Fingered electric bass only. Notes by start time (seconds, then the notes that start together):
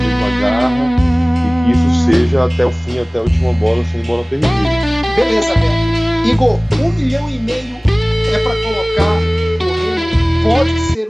Already playing: B1
0.98 E2
1.74 E2
2.12 E2
3.26 E2
4.42 B1
5.56 A1
6.32 A1
6.70 A1
7.85 A1
8.98 E2
10.13 E1
10.89 E1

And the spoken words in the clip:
mesma garra e que isso seja até o fim, até a última bola, sem bola perdida. Beleza, Beto. Igor, um milhão e meio é para colocar o Remo, pode ser